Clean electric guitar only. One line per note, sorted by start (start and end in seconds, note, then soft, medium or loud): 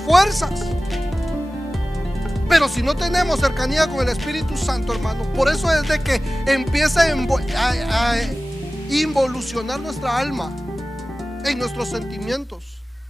0.00 0.50 A3 medium
0.00 0.51 C4 medium
0.00 0.30 D4 loud
0.10 1.13 D3 loud
0.30 1.33 F3 medium
0.51 1.32 A3 medium
0.92 1.74 D4 loud
1.12 1.74 C4 medium
1.33 1.74 A3 medium
1.74 2.77 D3 medium
1.95 2.97 F3 medium
2.15 2.96 A3 medium
2.56 3.59 D4 loud
2.77 3.79 C4 medium
2.97 3.79 A3 medium
3.39 4.41 D3 medium
3.59 4.62 F3 medium
3.80 4.60 A3 medium
4.20 5.03 D4 loud
4.41 5.03 C4 medium
4.62 5.03 A3 medium
5.03 6.06 D3 loud
5.23 6.26 F3 medium
5.44 6.25 A3 medium
5.85 6.88 D4 loud
6.06 7.08 C4 medium
6.26 7.07 A3 medium
6.68 7.70 D3 medium
6.88 7.90 F3 medium
7.09 7.89 A3 medium
7.50 8.32 D4 loud
7.70 8.32 C4 medium
7.91 8.32 A3 medium
8.32 9.34 D3 medium
8.52 9.55 F3 medium
8.73 9.53 A3 medium
9.14 10.17 D4 loud
9.34 10.37 C4 medium
9.55 10.36 A3 medium
9.96 10.99 D3 medium
10.17 11.19 F3 medium
10.37 11.18 A3 medium
10.78 11.60 D4 loud
10.99 11.60 C4 medium
11.19 11.60 A3 medium
11.60 12.35 D3 medium
11.81 12.35 F3 medium
12.02 12.35 A3 medium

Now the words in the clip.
fuerzas. Pero si no tenemos cercanía con el Espíritu Santo, hermano, por eso es de que empieza a, involucionar nuestra alma en nuestros sentimientos.